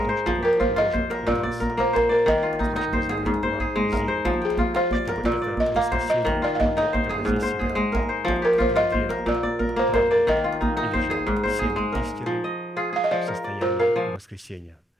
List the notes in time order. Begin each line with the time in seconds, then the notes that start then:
Already playing: G#2 G#3 D#4 G#4 A#4
0.03 djembe tone
0.09 C5
0.26 F3, djembe slap, djembe bass
0.36 djembe tone
0.43 G4 A#4
0.53 djembe slap
0.60 F4 C5, djembe tone, djembe bass
0.76 F4 D#5, djembe slap
0.93 C5, djembe tone, djembe bass
1.02 djembe slap
1.10 A#4, djembe slap
1.19 djembe tone
1.27 A#2 D5, djembe bass
1.35 djembe slap
1.43 D5, djembe tone
1.60 A#4, djembe bass
1.70 djembe slap
1.77 A#3 C5, djembe slap, djembe tone
1.93 A#4 C5, djembe slap, djembe bass
2.03 djembe tone
2.09 A#4 D5
2.26 D#3 D#5, djembe slap, djembe bass
2.38 djembe slap, djembe tone
2.43 F4
2.53 djembe slap
2.59 D#4, djembe tone, djembe bass
2.76 D#4, djembe slap
2.93 C5, djembe tone, djembe bass
3.09 G#4, djembe slap
3.18 djembe slap, djembe tone
3.25 G#2, djembe bass
3.34 djembe slap
3.43 C5, djembe tone
3.60 G#4, djembe slap, djembe bass
3.76 G#3, djembe tone
3.84 djembe slap
3.92 A#4, djembe slap, djembe bass
4.01 djembe slap, djembe tone
4.08 C5, djembe slap
4.16 djembe slap
4.25 F3, djembe slap, djembe bass
4.34 djembe tone
4.42 G#4 G5
4.50 djembe slap
4.58 F4, djembe tone, djembe bass
4.75 F4 C5, djembe slap
4.91 D5, djembe tone, djembe bass
5.00 djembe slap
5.08 A#4, djembe slap
5.16 djembe tone
5.24 A#2 D5, djembe bass
5.32 djembe slap
5.42 D5
5.57 D#5, djembe bass
5.66 djembe slap
5.75 A#3 F5, djembe slap, djembe tone
5.92 C5, djembe slap, djembe bass
6.02 djembe tone
6.10 D#5
6.25 D#3, djembe slap, djembe bass
6.35 djembe tone
6.42 F4 D5
6.55 F5
6.60 D#5, djembe tone, djembe bass
6.77 D#4 D#5, djembe slap
6.93 C5, djembe tone, djembe bass
7.03 djembe slap
7.09 G#4, djembe slap
7.18 djembe tone
7.25 G#2, djembe bass
7.36 djembe slap
7.42 C5, djembe tone
7.59 G#4, djembe bass
7.69 djembe slap
7.75 G#3, djembe slap, djembe tone
7.92 A#4, djembe slap, djembe bass
8.03 djembe tone
8.09 C5
8.25 F3, djembe slap, djembe bass
8.36 djembe tone
8.42 G4 A#4
8.53 djembe slap
8.58 F4 C5, djembe tone, djembe bass
8.76 F4 D#5, djembe slap
8.92 C5, djembe tone, djembe bass
9.03 djembe slap
9.09 A#4, djembe slap
9.18 djembe tone
9.26 A#2 D5, djembe bass
9.35 djembe slap
9.43 D5, djembe tone
9.59 A#4, djembe bass
9.69 djembe slap
9.76 A#3 C5, djembe slap, djembe tone
9.94 A#4 C5, djembe slap, djembe bass
10.02 djembe tone
10.11 A#4 D5
10.27 D#3 D#5, djembe slap, djembe bass
10.37 djembe tone
10.44 F4
10.53 djembe slap
10.61 D#4, djembe tone, djembe bass
10.77 D#4, djembe slap
10.93 C5, djembe tone, djembe bass
11.10 G#4, djembe slap
11.19 djembe slap, djembe tone
11.27 G#2, djembe slap, djembe bass
11.36 djembe slap
11.43 C5, djembe slap, djembe tone
11.59 G#4, djembe bass
11.70 djembe slap
11.76 G#3, djembe slap, djembe tone
11.92 A#4, djembe slap, djembe bass
12.03 djembe tone
12.26 F3
12.44 D#5
12.77 F4 G#4
12.93 G#4 F5
13.04 D#5
13.11 F3 D5
13.28 A#4
13.44 D5
13.61 A#2 C5
13.79 A#4 F5
13.96 F3 G#5